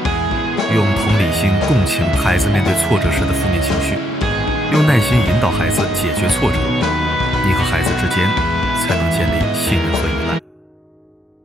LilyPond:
<<
  \new Staff \with { instrumentName = "Overdriven electric guitar" } { \time 4/4 \key e \lydian \tempo 4 = 116 gis'4 cis''4 dis''4 dis''8. e''16 | dis''8. fis''16 e''8 dis''2 r8 | gis'4 cis''4 dis''4 dis''4 | cis''4 b'4 b'8 fis'4 b'8 |
b'4 e''4 dis''8 ais'4. | }
  \new Staff \with { instrumentName = "Overdriven electric guitar" } { \time 4/4 \key e \lydian <e gis b e'>8 <gis b e'>8 <e gis b e'>8 <e gis b e'>8 <e gis b e'>8 <e gis b e'>8 <e gis b e'>8 <gis b e'>8 | <cis gis cis' e'>8 <gis cis' e'>8 <cis gis cis' e'>8 <cis gis cis' e'>8 <cis gis cis' e'>8 <cis gis cis' e'>8 <cis gis cis' e'>8 <gis cis' e'>8 | <gis, dis gis b dis'>8 <gis b dis'>8 <dis gis b dis'>8 <gis, dis gis b dis'>8 <dis gis b dis'>8 <gis, dis gis b dis'>8 <dis gis b dis'>8 <gis b dis'>8 | <b, dis fis b dis'>8 <fis b dis'>8 <dis fis b dis'>8 <b, dis fis b dis'>8 <dis fis b dis'>8 <b, dis fis b dis'>8 <dis fis b dis'>8 <fis b dis'>8 |
<e gis b e'>8 <gis b e'>8 <e gis b e'>8 <e gis b e'>8 <e gis b e'>8 <e gis b e'>8 <e gis b e'>8 <gis b e'>8 | }
  \new Staff \with { instrumentName = "Picked electric bass" } { \clef bass \time 4/4 \key e \lydian e,8 r8. e16 gis,8 gis,16 r16 e,8 cis,16 cis,16 r16 dis,16 | cis,8. cis16 e,8. cis,2 r16 | gis,,8 r8. gis,16 cis,8 cis,16 r16 gis,,8 fis,,16 fis,,16 r16 gis,16 | b,,8. b,16 dis,8. b,,2 r16 |
e,8 r8. e16 gis,8 gis,16 r16 e,8 cis,16 cis,16 r16 e16 | }
  \new DrumStaff \with { instrumentName = "Drums" } \drummode { \time 4/4 <hho bd>8 bd8 <hho sn>8. <bd sn>16 <hho bd>4 <hho sn>4 | <hho bd>8 bd8 <hho sn>8. bd16 <hho bd>4 <hho sn>4 | <hho bd>8 bd8 <hho sn>8. bd16 <hho bd>4 <hho sn>4 | <hho bd>8 bd8 <hho sn>8. <bd sn>16 <hho bd>4 <hho sn>4 |
<hho bd>8 bd8 <hho sn>8. bd16 <hho bd>4 <hho sn>4 | }
>>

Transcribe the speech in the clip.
用同理心共情孩子面对挫折时的负面情绪，用耐心引导孩子解决挫折，你和孩子之间才能建立信任和依赖。